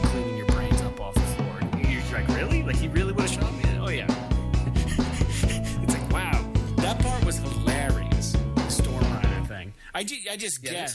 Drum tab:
CC |x---------x-----|x---------------|----------------|----------------|
HH |----------------|--x-x-x-x-x-x-o-|x-x-x-x-x-x-x-o-|x-x-x-x-x-x-x-o-|
SD |o---o-o---o-----|----o-------o---|----o-------o---|----o-------o---|
T2 |------------o---|----------------|----------------|----------------|
FT |--------------oo|----------------|----------------|----------------|
BD |o---o-o---o-----|o-----o-o-o---o-|o-----o-o-o---o-|o-----o-o-o---o-|

CC |----------------|--x-------------|
HH |x-x-x-x-x-x-x-o-|----------------|
SD |----o-------o---|o---------------|
T2 |----------------|----------------|
FT |----------------|----------------|
BD |o-----o-o-o---o-|o-o-------------|